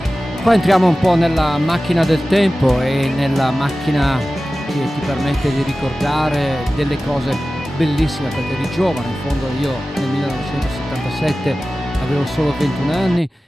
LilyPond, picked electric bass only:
\new Staff \with { instrumentName = "Picked electric bass" } { \clef bass \time 4/4 \key b \dorian \tempo 4 = 91 b,,8 b,,8 fis,8 b,,8 fis,8 b,,8 b,,8 e,8 | d,8 d,8 d,8 d,8 d,4 d8 dis,8 | e,,8 e,,8 b,,8 e,,8 b,,8 e,,8 e,,8 fis,,8 | g,,8 g,,8 g,,8 g,,8 g,,4 g,8 g,,8 |
b,,8 b,,8 fis,8 b,,8 fis,8 b,,8 b,,8 b,,8 | }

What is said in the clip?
Qua entriamo un po' nella macchina del tempo e nella macchina che ti permette di ricordare delle cose bellissime perché eri giovane, in fondo io nel 1977 avevo solo 21 anni